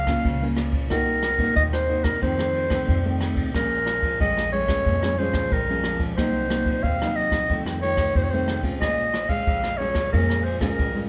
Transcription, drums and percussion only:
0.07 kick, cross-stick, ride
0.25 kick, ride
0.57 cross-stick, ride
0.73 kick, ride
0.90 kick, cross-stick, ride
1.23 cross-stick, ride
1.38 kick, ride
1.56 kick, ride
1.73 cross-stick
1.88 ride
2.04 kick, cross-stick, ride
2.22 kick, ride
2.39 cross-stick
2.55 ride
2.70 kick, cross-stick, ride
2.88 kick, ride
3.21 cross-stick, ride
3.36 kick, ride
3.54 kick, cross-stick, ride
3.86 cross-stick, ride
4.02 kick, ride
4.20 kick, ride
4.37 cross-stick
4.52 ride
4.68 kick, cross-stick, ride
4.86 kick, ride
5.03 cross-stick
5.18 ride
5.34 kick, cross-stick, ride
5.51 kick, ride
5.84 cross-stick, ride
6.00 kick, ride
6.18 kick, cross-stick, ride
6.50 cross-stick, ride
6.66 kick, ride
6.84 kick, ride
7.02 cross-stick
7.16 ride
7.32 kick, cross-stick, ride
7.50 kick, ride
7.66 cross-stick
7.82 ride
7.97 kick, cross-stick, ride
8.15 kick, ride
8.48 cross-stick, ride
8.63 kick, ride
8.81 kick, cross-stick, ride
9.14 cross-stick, ride
9.29 kick, ride
9.47 kick, ride
9.64 cross-stick
9.79 ride
9.95 kick, cross-stick, ride
10.13 kick, ride
10.30 cross-stick
10.46 ride
10.61 kick, cross-stick, ride
10.79 kick, ride

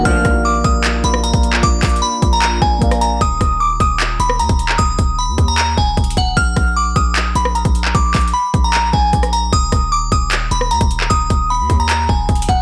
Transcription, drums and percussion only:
0.05 kick, closed hi-hat
0.25 kick, cross-stick, closed hi-hat
0.64 kick, closed hi-hat
0.84 clap, closed hi-hat
1.04 closed hi-hat
1.14 cross-stick
1.24 closed hi-hat
1.33 kick, closed hi-hat
1.43 closed hi-hat
1.53 clap
1.63 kick, closed hi-hat
1.83 kick, clap, closed hi-hat, open hi-hat
1.89 closed hi-hat
1.96 closed hi-hat
2.22 kick, closed hi-hat
2.42 clap, closed hi-hat
2.62 kick
2.82 kick, closed hi-hat
2.91 cross-stick, closed hi-hat
3.01 closed hi-hat
3.21 kick, closed hi-hat
3.41 kick, cross-stick, closed hi-hat
3.80 kick, closed hi-hat
4.00 clap, closed hi-hat
4.20 closed hi-hat
4.30 cross-stick
4.39 closed hi-hat
4.49 kick, closed hi-hat
4.59 closed hi-hat
4.69 clap
4.79 kick, closed hi-hat
4.99 kick, closed hi-hat
5.38 kick, closed hi-hat
5.58 clap, closed hi-hat
5.78 kick
5.97 kick, closed hi-hat
6.04 closed hi-hat
6.10 closed hi-hat
6.17 kick, closed hi-hat
6.37 kick, closed hi-hat
6.56 kick, cross-stick, closed hi-hat
6.96 kick, closed hi-hat
7.16 clap, closed hi-hat
7.35 closed hi-hat
7.45 cross-stick
7.55 closed hi-hat
7.65 kick, closed hi-hat
7.75 closed hi-hat
7.85 clap
7.95 kick, closed hi-hat
8.14 kick, clap, closed hi-hat, open hi-hat
8.21 closed hi-hat
8.28 closed hi-hat
8.54 kick, closed hi-hat
8.74 clap, closed hi-hat
8.93 kick
9.13 kick, closed hi-hat
9.23 cross-stick, closed hi-hat
9.33 closed hi-hat
9.53 kick, closed hi-hat
9.72 kick, cross-stick, closed hi-hat
10.12 kick, closed hi-hat
10.32 clap, closed hi-hat
10.51 closed hi-hat
10.61 cross-stick
10.71 closed hi-hat
10.81 kick, closed hi-hat
10.91 closed hi-hat
11.00 clap
11.10 kick, closed hi-hat
11.30 kick, closed hi-hat
11.70 kick, closed hi-hat
11.89 clap, closed hi-hat
12.09 kick
12.29 kick, closed hi-hat
12.35 closed hi-hat
12.42 closed hi-hat
12.49 kick, closed hi-hat

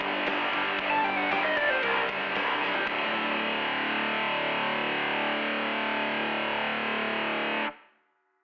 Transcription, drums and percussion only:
0.01 kick, ride
0.26 snare, ride
0.53 ride
0.79 kick, ride
1.05 ride
1.31 snare, ride
1.57 kick, ride
1.83 ride
2.09 kick, ride
2.35 snare, ride
2.63 snare
2.74 floor tom
2.87 kick, crash

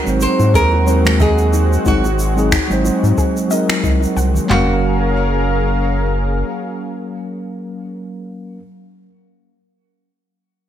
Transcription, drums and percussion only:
0.06 high conga, shaker
0.21 shaker
0.39 high bongo, shaker
0.54 kick, shaker
0.72 high bongo
0.87 shaker
1.05 finger snap, high conga, low conga, shaker
1.20 kick, high bongo, low conga, shaker
1.38 shaker
1.53 high bongo, shaker
1.73 shaker
1.86 kick, high conga, shaker
2.04 high bongo, shaker
2.19 shaker
2.37 high bongo, shaker
2.52 finger snap, kick, shaker
2.70 high conga, shaker
2.84 high bongo, shaker
3.04 shaker
3.17 kick, high bongo, shaker
3.37 shaker
3.51 shaker
3.69 finger snap, high bongo, high conga, shaker
3.84 kick, shaker
4.01 high bongo, shaker
4.17 shaker
4.34 low conga, shaker
4.50 snare, clap, floor tom

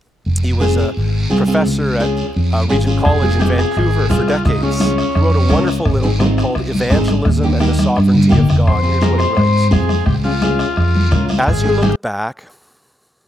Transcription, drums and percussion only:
0.25 long guiro
0.61 short guiro
0.78 short guiro
0.94 long guiro
1.30 short guiro
1.47 short guiro
1.64 long guiro
2.00 short guiro
2.17 short guiro
2.34 long guiro
2.69 short guiro
2.87 short guiro
3.05 bombo low, bombo rim, high conga, long guiro
3.40 bombo rim, high conga, short guiro
3.58 bombo rim, short guiro
3.75 bombo rim, high conga, long guiro
4.10 bombo low, bombo rim, high conga, short guiro
4.28 bombo rim, short guiro
4.45 bombo low, bombo rim, high conga, long guiro
4.80 bombo rim, high conga, short guiro
4.98 bombo rim, short guiro
5.15 bombo rim, high conga, long guiro
5.50 bombo low, bombo rim, high conga, short guiro
5.67 bombo rim, short guiro
5.85 bombo low, bombo rim, high conga, long guiro
6.20 bombo rim, high conga, short guiro
6.38 bombo rim, short guiro
6.55 bombo rim, high conga, long guiro
6.75 high conga
6.90 bombo low, bombo rim, high conga, short guiro
7.08 bombo rim, high conga, short guiro
7.25 bombo low, bombo rim, high conga, long guiro
7.61 bombo rim, high conga, short guiro
7.79 bombo rim, high conga, short guiro
7.96 bombo rim, long guiro
8.14 low conga
8.31 bombo low, bombo rim, low conga, short guiro
8.49 bombo rim, low conga, short guiro
8.66 bombo low, bombo rim, high conga, long guiro
9.01 bombo rim, high conga, short guiro
9.19 bombo rim, short guiro
9.35 bombo rim, high conga, long guiro
9.71 bombo low, bombo rim, high conga, short guiro
9.89 bombo rim, high conga, short guiro
10.06 bombo low, bombo rim, high conga, long guiro
10.42 bombo rim, high conga, short guiro
10.59 bombo rim, short guiro
10.76 bombo rim, high conga, long guiro
10.95 high conga
11.11 bombo low, bombo rim, high conga, short guiro
11.29 bombo rim, high conga, short guiro
11.46 bombo low, bombo rim, high conga, long guiro
11.82 bombo rim, high conga, short guiro

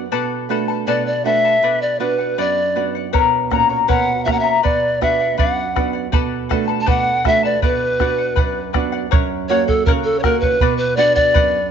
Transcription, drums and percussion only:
3.14 bombo low
3.51 bombo rim, bombo low
3.89 bombo low
4.28 bombo rim, bombo low
4.65 bombo low
5.02 bombo rim, bombo low
5.39 bombo low
5.76 bombo rim, bombo low
6.13 bombo low
6.51 bombo rim, bombo low
6.88 bombo low
7.25 bombo rim, bombo low
7.62 bombo low
8.00 bombo rim, bombo low
8.37 bombo low
8.74 bombo rim, bombo low
9.13 bombo low
9.69 bombo low
9.87 bombo low
10.24 bombo rim, bombo low
10.42 bombo low
10.61 bombo low
11.17 bombo low
11.35 bombo low

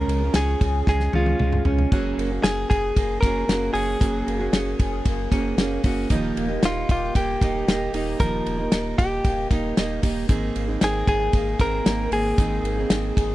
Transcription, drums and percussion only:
0.09 ride
0.34 snare, ride
0.61 kick, ride
0.87 kick, snare
1.00 snare
1.13 high tom
1.26 high tom
1.40 mid tom
1.52 mid tom
1.65 floor tom
1.79 floor tom
1.92 kick, splash
2.19 ride
2.44 snare, ride
2.71 kick, ride
2.97 kick, ride
3.23 kick, snare, ride
3.49 snare, ride
3.75 open hi-hat, ride
4.01 kick, hi-hat pedal, ride
4.28 ride
4.53 snare, ride
4.80 kick, ride
5.05 kick, ride
5.32 kick, snare, ride
5.58 snare, ride
5.84 kick, open hi-hat, ride
6.10 kick, hi-hat pedal, ride
6.37 ride
6.63 snare, ride
6.89 kick, ride
7.15 kick, ride
7.41 kick, snare, ride
7.68 snare, ride
7.94 open hi-hat, ride
8.20 kick, hi-hat pedal, ride
8.46 ride
8.72 snare, ride
8.99 kick, ride
9.24 kick, ride
9.50 kick, snare, ride
9.77 snare, ride
10.03 kick, open hi-hat, ride
10.29 kick, hi-hat pedal, ride
10.56 ride
10.81 snare, ride
11.07 kick, ride
11.33 kick, ride
11.59 kick, snare, ride
11.86 snare, ride
12.12 open hi-hat, ride
12.38 kick, hi-hat pedal, ride
12.65 ride
12.90 snare, ride
13.17 kick, ride

